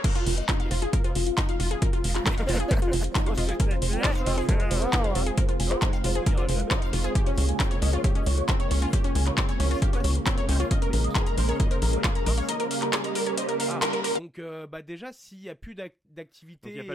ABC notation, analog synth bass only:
X:1
M:4/4
L:1/8
Q:1/4=135
K:Fm
V:1 name="Analog synth bass" clef=bass
z F,,, z F,,, z F,,, z F,,, | z F,,, z F,,, z F,,, z F,,, | z F,,, z F,,, z F,,, z F,,, | z F,,, z F,,, z F,,, z F,,, |
z D,, z D,, z D,, z D,, | z D,, z D,, z D,, z D,, | z B,,, z B,,, z B,,, z B,,, | z8 |]